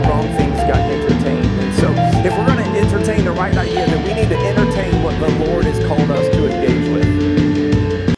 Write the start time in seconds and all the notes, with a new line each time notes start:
0.02 A1 A2 E3 A3 C#4 E4 A4 G5, kick, ride
0.21 A3 C#4 E4 A4, muted upright bass stroke, ride
0.38 C#2 A2 F#3 A3 C#4 E4 A4, kick, snare, ride
0.56 A2 F#3 A3 C#4 E4 A4 F5, snare, ride
0.73 D2 D3 A3 D4 F#4 A4 F5, kick, ride
0.90 D4 F#4 A4, ride
1.08 E2 D3 A3 B3 D4 F#4 A4, snare, ride
1.26 D3 B3 D4 F#4 A4, ride
1.42 G2 D3 G3 D4 G4 B4, kick, ride
1.60 D4 G4 B4, ride
1.78 G2 B2 E3 G3 D4 G4 B4 D5, kick, snare, ride
1.95 G2 E3 D4 G4 B4 F5, ride
2.12 A2 E3 A3 C#4 E4 A4 G5, kick, ride
2.30 A3 C#4 E4 A4 A5, ride
2.48 G2 A2 F#3 A3 C#4 E4 A4 C6, snare, ride
2.64 A2 F#3 A3 C#4 E4 A4 A5, ride
2.82 F#2 A2 E3 A3 C#4 E4 A4, kick, ride
3.00 A3 C#4 E4 A4, ride
3.16 E2 A2 F#3 A3 C#4 E4 A4, kick, snare, ride
3.34 A2 F#3 A3 C#4 E4 A4, snare, ride
3.52 D2 D3 A3 D4 F#4 A4, kick, crash
3.69 D4 F#4 A4, ride
3.77 F#5
3.87 C#2 A3 D4 F#4 A4 E5, snare, ride
4.00 D5
4.05 D4 F#4 A4, ride
4.11 E5
4.22 B1 D3 A3 D4 F#4 A4 D5, kick, ride
4.35 B4
4.40 D4 F#4 A4, ride
4.46 A4
4.55 A1 A3 D4 F#4 A4 B4, snare, ride
4.71 A4
4.75 D4 F#4, ride
4.82 F#4
4.91 F#1 D3 A3 D4 F#4 A4, kick, ride
5.08 D4 F#4 A4, snare, ride
5.27 G1 A3 D4 F#4 A4, snare, ride
5.43 D4 F#4 A4, ride
5.61 A1 D3 A3 D4 F#4 A4, kick, ride
5.78 D4 F#4 A4, ride
5.96 C#2 A3 D4 F#4 A4, snare, ride
6.13 D4 F#4 A4 C5, muted upright bass stroke, snare, ride
6.31 D2 D3 A3 D4 F#4 A4, kick, ride
6.49 D4 F4 F#4 A4, ride
6.66 E2 A3 D4 F#4 A4, snare, ride
6.84 D4 F#4 A4, ride
7.01 F#2 D3 A3 D4 F#4 A4, kick, ride
7.19 D4 F#4 A4, snare, ride
7.37 G2 A3 D4 F#4 A4, snare, ride
7.55 D4 F#4 A4, snare, ride
7.72 F#2 D3 A3 D4 F#4 A4, kick, ride
7.90 F#4 A4, ride
7.94 D4
8.07 G2 A3 D4 F#4 A4, snare, ride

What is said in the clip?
wrong things got entertained. And so, if we're going to entertain the right idea, then we need to entertain what the Lord has called us to engage with.